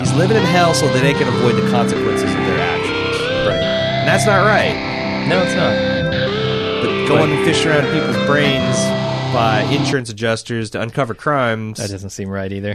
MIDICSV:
0, 0, Header, 1, 5, 480
1, 0, Start_track
1, 0, Key_signature, 0, "major"
1, 0, Tempo, 621118
1, 46, Time_signature, 4, 2, 24, 8
1, 7680, End_track
2, 0, Start_track
2, 0, Title_t, "Electric slide guitar"
2, 0, Program_c, 0, 29
2, 300, Note_on_c, 0, 72, 82
2, 818, Note_off_c, 0, 72, 0
2, 818, Note_on_c, 0, 70, 82
2, 1034, Note_off_c, 0, 70, 0
2, 1036, Note_on_c, 0, 69, 77
2, 1513, Note_on_c, 0, 67, 65
2, 1515, Note_off_c, 0, 69, 0
2, 1746, Note_off_c, 0, 67, 0
2, 1758, Note_on_c, 0, 67, 78
2, 1988, Note_off_c, 0, 67, 0
2, 1992, Note_on_c, 0, 69, 77
2, 2226, Note_off_c, 0, 69, 0
2, 2232, Note_on_c, 0, 70, 79
2, 2443, Note_off_c, 0, 70, 0
2, 2470, Note_on_c, 0, 72, 90
2, 2682, Note_off_c, 0, 72, 0
2, 2713, Note_on_c, 0, 76, 89
2, 3628, Note_off_c, 0, 76, 0
2, 4124, Note_on_c, 0, 72, 77
2, 4844, Note_on_c, 0, 69, 76
2, 4866, Note_off_c, 0, 72, 0
2, 5327, Note_on_c, 0, 67, 74
2, 5340, Note_off_c, 0, 69, 0
2, 5550, Note_off_c, 0, 67, 0
2, 5567, Note_on_c, 0, 67, 72
2, 5811, Note_off_c, 0, 67, 0
2, 5814, Note_on_c, 0, 69, 86
2, 6047, Note_off_c, 0, 69, 0
2, 6050, Note_on_c, 0, 70, 77
2, 6292, Note_off_c, 0, 70, 0
2, 6295, Note_on_c, 0, 72, 89
2, 6524, Note_on_c, 0, 76, 76
2, 6538, Note_off_c, 0, 72, 0
2, 7456, Note_off_c, 0, 76, 0
2, 7680, End_track
3, 0, Start_track
3, 0, Title_t, "Tonewheel organ"
3, 0, Program_c, 1, 16
3, 45, Note_on_c, 1, 60, 65
3, 46, Note_on_c, 1, 52, 61
3, 48, Note_on_c, 1, 55, 58
3, 51, Note_on_c, 1, 64, 70
3, 7680, Note_off_c, 1, 52, 0
3, 7680, Note_off_c, 1, 55, 0
3, 7680, Note_off_c, 1, 60, 0
3, 7680, Note_off_c, 1, 64, 0
3, 7680, End_track
4, 0, Start_track
4, 0, Title_t, "Distorted electric guitar"
4, 0, Program_c, 2, 30
4, 39, Note_on_c, 2, 36, 74
4, 48, Note_on_c, 2, 43, 83
4, 57, Note_on_c, 2, 48, 81
4, 274, Note_off_c, 2, 36, 0
4, 277, Note_on_c, 2, 36, 69
4, 278, Note_off_c, 2, 43, 0
4, 287, Note_on_c, 2, 43, 65
4, 292, Note_off_c, 2, 48, 0
4, 295, Note_on_c, 2, 48, 67
4, 633, Note_off_c, 2, 48, 0
4, 636, Note_on_c, 2, 48, 72
4, 645, Note_off_c, 2, 43, 0
4, 655, Note_on_c, 2, 43, 56
4, 754, Note_off_c, 2, 36, 0
4, 754, Note_off_c, 2, 43, 0
4, 762, Note_off_c, 2, 48, 0
4, 881, Note_on_c, 2, 48, 78
4, 899, Note_on_c, 2, 43, 59
4, 1002, Note_off_c, 2, 43, 0
4, 1003, Note_on_c, 2, 36, 78
4, 1011, Note_on_c, 2, 43, 103
4, 1018, Note_off_c, 2, 48, 0
4, 1021, Note_on_c, 2, 48, 96
4, 1122, Note_off_c, 2, 48, 0
4, 1125, Note_on_c, 2, 48, 62
4, 1134, Note_off_c, 2, 43, 0
4, 1143, Note_on_c, 2, 43, 60
4, 1241, Note_off_c, 2, 36, 0
4, 1242, Note_off_c, 2, 43, 0
4, 1244, Note_on_c, 2, 36, 67
4, 1251, Note_on_c, 2, 43, 65
4, 1257, Note_off_c, 2, 48, 0
4, 1260, Note_on_c, 2, 48, 66
4, 1483, Note_off_c, 2, 36, 0
4, 1486, Note_on_c, 2, 36, 77
4, 1488, Note_off_c, 2, 43, 0
4, 1497, Note_on_c, 2, 43, 78
4, 1500, Note_off_c, 2, 48, 0
4, 1503, Note_on_c, 2, 48, 97
4, 1598, Note_off_c, 2, 48, 0
4, 1601, Note_on_c, 2, 48, 64
4, 1609, Note_off_c, 2, 43, 0
4, 1618, Note_on_c, 2, 43, 60
4, 1719, Note_off_c, 2, 36, 0
4, 1720, Note_off_c, 2, 43, 0
4, 1722, Note_on_c, 2, 36, 67
4, 1729, Note_on_c, 2, 43, 68
4, 1736, Note_off_c, 2, 48, 0
4, 1739, Note_on_c, 2, 48, 75
4, 1836, Note_off_c, 2, 48, 0
4, 1839, Note_on_c, 2, 48, 60
4, 1848, Note_off_c, 2, 43, 0
4, 1858, Note_on_c, 2, 43, 51
4, 1957, Note_off_c, 2, 36, 0
4, 1960, Note_on_c, 2, 36, 92
4, 1961, Note_off_c, 2, 43, 0
4, 1970, Note_on_c, 2, 43, 81
4, 1974, Note_off_c, 2, 48, 0
4, 1977, Note_on_c, 2, 48, 87
4, 2190, Note_off_c, 2, 36, 0
4, 2193, Note_on_c, 2, 36, 63
4, 2194, Note_off_c, 2, 43, 0
4, 2203, Note_on_c, 2, 43, 62
4, 2209, Note_off_c, 2, 48, 0
4, 2212, Note_on_c, 2, 48, 75
4, 2556, Note_off_c, 2, 48, 0
4, 2559, Note_on_c, 2, 48, 72
4, 2566, Note_off_c, 2, 43, 0
4, 2576, Note_on_c, 2, 43, 55
4, 2678, Note_off_c, 2, 43, 0
4, 2683, Note_off_c, 2, 36, 0
4, 2687, Note_off_c, 2, 48, 0
4, 2798, Note_on_c, 2, 48, 83
4, 2817, Note_on_c, 2, 43, 59
4, 2922, Note_off_c, 2, 43, 0
4, 2924, Note_on_c, 2, 36, 87
4, 2932, Note_on_c, 2, 43, 101
4, 2938, Note_off_c, 2, 48, 0
4, 2941, Note_on_c, 2, 48, 98
4, 3038, Note_off_c, 2, 48, 0
4, 3041, Note_on_c, 2, 48, 61
4, 3050, Note_off_c, 2, 43, 0
4, 3060, Note_on_c, 2, 43, 51
4, 3156, Note_off_c, 2, 36, 0
4, 3159, Note_off_c, 2, 43, 0
4, 3159, Note_on_c, 2, 36, 67
4, 3168, Note_on_c, 2, 43, 65
4, 3174, Note_off_c, 2, 48, 0
4, 3177, Note_on_c, 2, 48, 70
4, 3391, Note_off_c, 2, 36, 0
4, 3394, Note_on_c, 2, 36, 85
4, 3397, Note_off_c, 2, 43, 0
4, 3406, Note_on_c, 2, 43, 86
4, 3412, Note_off_c, 2, 48, 0
4, 3415, Note_on_c, 2, 48, 81
4, 3521, Note_off_c, 2, 48, 0
4, 3524, Note_on_c, 2, 48, 60
4, 3532, Note_off_c, 2, 43, 0
4, 3541, Note_on_c, 2, 43, 55
4, 3639, Note_off_c, 2, 36, 0
4, 3642, Note_off_c, 2, 43, 0
4, 3643, Note_on_c, 2, 36, 65
4, 3651, Note_on_c, 2, 43, 76
4, 3656, Note_off_c, 2, 48, 0
4, 3659, Note_on_c, 2, 48, 78
4, 3763, Note_off_c, 2, 48, 0
4, 3766, Note_on_c, 2, 48, 76
4, 3776, Note_off_c, 2, 43, 0
4, 3785, Note_on_c, 2, 43, 55
4, 3879, Note_off_c, 2, 36, 0
4, 3882, Note_on_c, 2, 36, 90
4, 3884, Note_off_c, 2, 43, 0
4, 3893, Note_on_c, 2, 43, 85
4, 3898, Note_off_c, 2, 48, 0
4, 3901, Note_on_c, 2, 48, 96
4, 4120, Note_off_c, 2, 36, 0
4, 4123, Note_on_c, 2, 36, 62
4, 4125, Note_off_c, 2, 43, 0
4, 4134, Note_on_c, 2, 43, 69
4, 4141, Note_off_c, 2, 48, 0
4, 4144, Note_on_c, 2, 48, 79
4, 4486, Note_off_c, 2, 48, 0
4, 4489, Note_on_c, 2, 48, 73
4, 4495, Note_off_c, 2, 43, 0
4, 4504, Note_on_c, 2, 43, 56
4, 4603, Note_off_c, 2, 43, 0
4, 4607, Note_off_c, 2, 36, 0
4, 4613, Note_off_c, 2, 48, 0
4, 4730, Note_on_c, 2, 48, 91
4, 4746, Note_on_c, 2, 43, 62
4, 4844, Note_on_c, 2, 36, 93
4, 4845, Note_off_c, 2, 43, 0
4, 4854, Note_on_c, 2, 43, 100
4, 4860, Note_off_c, 2, 48, 0
4, 4863, Note_on_c, 2, 48, 107
4, 4963, Note_off_c, 2, 48, 0
4, 4966, Note_on_c, 2, 48, 62
4, 4973, Note_off_c, 2, 43, 0
4, 4982, Note_on_c, 2, 43, 57
4, 5084, Note_off_c, 2, 36, 0
4, 5087, Note_off_c, 2, 43, 0
4, 5087, Note_on_c, 2, 36, 69
4, 5096, Note_on_c, 2, 43, 68
4, 5102, Note_off_c, 2, 48, 0
4, 5105, Note_on_c, 2, 48, 74
4, 5322, Note_off_c, 2, 36, 0
4, 5325, Note_on_c, 2, 36, 84
4, 5327, Note_off_c, 2, 43, 0
4, 5336, Note_on_c, 2, 43, 93
4, 5339, Note_off_c, 2, 48, 0
4, 5342, Note_on_c, 2, 48, 94
4, 5447, Note_off_c, 2, 48, 0
4, 5450, Note_on_c, 2, 48, 57
4, 5458, Note_off_c, 2, 43, 0
4, 5467, Note_on_c, 2, 43, 57
4, 5566, Note_off_c, 2, 36, 0
4, 5569, Note_on_c, 2, 36, 71
4, 5571, Note_off_c, 2, 43, 0
4, 5580, Note_on_c, 2, 43, 64
4, 5583, Note_off_c, 2, 48, 0
4, 5586, Note_on_c, 2, 48, 73
4, 5684, Note_off_c, 2, 48, 0
4, 5688, Note_on_c, 2, 48, 75
4, 5697, Note_off_c, 2, 43, 0
4, 5706, Note_on_c, 2, 43, 52
4, 5801, Note_off_c, 2, 36, 0
4, 5802, Note_off_c, 2, 43, 0
4, 5804, Note_on_c, 2, 36, 79
4, 5812, Note_on_c, 2, 43, 84
4, 5820, Note_off_c, 2, 48, 0
4, 5823, Note_on_c, 2, 48, 101
4, 6041, Note_off_c, 2, 36, 0
4, 6044, Note_on_c, 2, 36, 68
4, 6046, Note_off_c, 2, 43, 0
4, 6056, Note_on_c, 2, 43, 63
4, 6060, Note_off_c, 2, 48, 0
4, 6063, Note_on_c, 2, 48, 73
4, 6404, Note_off_c, 2, 48, 0
4, 6407, Note_on_c, 2, 48, 70
4, 6416, Note_off_c, 2, 43, 0
4, 6425, Note_on_c, 2, 43, 53
4, 6519, Note_off_c, 2, 43, 0
4, 6527, Note_off_c, 2, 36, 0
4, 6532, Note_off_c, 2, 48, 0
4, 6644, Note_on_c, 2, 48, 87
4, 6660, Note_on_c, 2, 43, 65
4, 6765, Note_on_c, 2, 36, 92
4, 6767, Note_off_c, 2, 43, 0
4, 6776, Note_on_c, 2, 43, 91
4, 6778, Note_off_c, 2, 48, 0
4, 6781, Note_on_c, 2, 48, 87
4, 6890, Note_off_c, 2, 48, 0
4, 6893, Note_on_c, 2, 48, 61
4, 6898, Note_off_c, 2, 43, 0
4, 6908, Note_on_c, 2, 43, 53
4, 7003, Note_off_c, 2, 36, 0
4, 7006, Note_on_c, 2, 36, 58
4, 7007, Note_off_c, 2, 43, 0
4, 7016, Note_on_c, 2, 43, 62
4, 7022, Note_off_c, 2, 48, 0
4, 7025, Note_on_c, 2, 48, 74
4, 7246, Note_off_c, 2, 36, 0
4, 7249, Note_on_c, 2, 36, 89
4, 7251, Note_off_c, 2, 43, 0
4, 7260, Note_on_c, 2, 43, 94
4, 7263, Note_off_c, 2, 48, 0
4, 7267, Note_on_c, 2, 48, 95
4, 7360, Note_off_c, 2, 48, 0
4, 7363, Note_on_c, 2, 48, 65
4, 7371, Note_off_c, 2, 43, 0
4, 7380, Note_on_c, 2, 43, 51
4, 7478, Note_off_c, 2, 36, 0
4, 7482, Note_on_c, 2, 36, 65
4, 7486, Note_off_c, 2, 43, 0
4, 7495, Note_on_c, 2, 43, 74
4, 7497, Note_off_c, 2, 48, 0
4, 7500, Note_on_c, 2, 48, 68
4, 7600, Note_off_c, 2, 48, 0
4, 7603, Note_on_c, 2, 48, 62
4, 7615, Note_off_c, 2, 43, 0
4, 7624, Note_on_c, 2, 43, 54
4, 7680, Note_off_c, 2, 36, 0
4, 7680, Note_off_c, 2, 43, 0
4, 7680, Note_off_c, 2, 48, 0
4, 7680, End_track
5, 0, Start_track
5, 0, Title_t, "Muted distorted electric guitar strokes"
5, 757, Note_on_c, 9, 29, 44
5, 834, Note_off_c, 9, 29, 0
5, 2686, Note_on_c, 9, 29, 49
5, 2763, Note_off_c, 9, 29, 0
5, 4610, Note_on_c, 9, 29, 43
5, 4687, Note_off_c, 9, 29, 0
5, 6529, Note_on_c, 9, 29, 45
5, 6606, Note_off_c, 9, 29, 0
5, 7680, End_track
0, 0, End_of_file